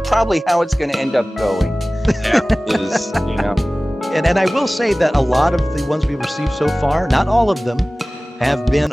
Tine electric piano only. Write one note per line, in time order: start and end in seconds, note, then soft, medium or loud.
0.00 0.89 E4 medium
0.00 0.88 C#5 medium
0.93 2.21 G#3 medium
0.93 2.21 A3 soft
0.93 2.22 E4 medium
1.36 2.22 G#4 medium
1.36 2.27 E5 medium
2.25 2.67 F#4 medium
2.25 2.66 D#5 medium
2.69 3.10 G#3 soft
2.69 3.10 A3 soft
2.69 3.11 E4 medium
2.69 3.14 B4 medium
3.13 4.42 F#3 soft
3.13 4.43 A3 soft
3.13 3.56 C#4 medium
3.13 4.43 E4 medium
3.13 3.59 A4 medium
3.57 3.79 C#4 medium
3.57 3.77 G#4 medium
4.01 4.87 C#4 medium
4.01 4.92 A4 medium
4.89 5.32 D#4 medium
4.89 5.35 B4 medium
5.33 6.19 E4 medium
5.33 6.23 C#5 medium
6.20 6.64 C#5 medium
6.20 6.67 G#5 medium
6.65 8.40 A#4 medium
6.65 8.47 F#5 medium
7.11 7.71 A#3 soft
7.11 7.71 B3 soft
7.11 7.72 F#4 medium
8.41 8.83 A#3 soft
8.41 8.83 B3 soft
8.41 8.84 F#4 medium
8.41 8.83 D#5 medium